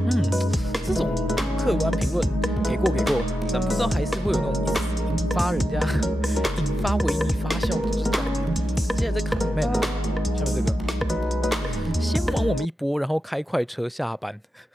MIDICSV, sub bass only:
0, 0, Header, 1, 2, 480
1, 0, Start_track
1, 0, Key_signature, 5, "minor"
1, 0, Tempo, 422535
1, 607, Time_signature, 4, 2, 24, 8
1, 14372, End_track
2, 0, Start_track
2, 0, Title_t, "Sub bass"
2, 0, Program_c, 0, 38
2, 0, Note_on_c, 0, 42, 94
2, 592, Note_off_c, 0, 42, 0
2, 609, Note_on_c, 0, 28, 93
2, 1552, Note_off_c, 0, 28, 0
2, 1568, Note_on_c, 0, 32, 90
2, 2032, Note_off_c, 0, 32, 0
2, 2049, Note_on_c, 0, 32, 101
2, 2752, Note_off_c, 0, 32, 0
2, 2768, Note_on_c, 0, 35, 102
2, 3472, Note_off_c, 0, 35, 0
2, 3488, Note_on_c, 0, 28, 95
2, 4432, Note_off_c, 0, 28, 0
2, 4448, Note_on_c, 0, 30, 92
2, 5392, Note_off_c, 0, 30, 0
2, 5409, Note_on_c, 0, 34, 93
2, 5872, Note_off_c, 0, 34, 0
2, 5888, Note_on_c, 0, 34, 104
2, 6592, Note_off_c, 0, 34, 0
2, 6607, Note_on_c, 0, 37, 98
2, 7312, Note_off_c, 0, 37, 0
2, 7330, Note_on_c, 0, 30, 96
2, 7793, Note_off_c, 0, 30, 0
2, 7810, Note_on_c, 0, 37, 105
2, 8273, Note_off_c, 0, 37, 0
2, 8287, Note_on_c, 0, 32, 94
2, 9287, Note_off_c, 0, 32, 0
2, 9287, Note_on_c, 0, 31, 94
2, 9571, Note_off_c, 0, 31, 0
2, 9571, Note_on_c, 0, 30, 94
2, 9711, Note_off_c, 0, 30, 0
2, 9728, Note_on_c, 0, 35, 105
2, 10192, Note_off_c, 0, 35, 0
2, 10207, Note_on_c, 0, 32, 91
2, 11631, Note_off_c, 0, 32, 0
2, 11648, Note_on_c, 0, 35, 98
2, 12112, Note_off_c, 0, 35, 0
2, 12126, Note_on_c, 0, 35, 89
2, 13551, Note_off_c, 0, 35, 0
2, 13568, Note_on_c, 0, 39, 97
2, 14032, Note_off_c, 0, 39, 0
2, 14372, End_track
0, 0, End_of_file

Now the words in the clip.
嗯，这种客观评论给过给过，但不知道还是会有那种一丝引发人家引发维尼发笑之感呢。接下来在 comment 啊，下面这个。先往我们一波，然后开快车下班。